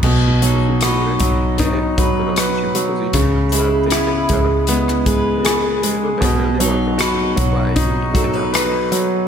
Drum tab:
CC |x---------------|----------------|----------------|
HH |--x-x-x-x-x-x-x-|x-x-x-x-x-x-x-x-|x-x-x-x-x-x-x-x-|
SD |----r-------r---|----r----r--r---|----r-------r---|
BD |o-----o-o-o-----|o-----o---o-----|o-----o-o-o-----|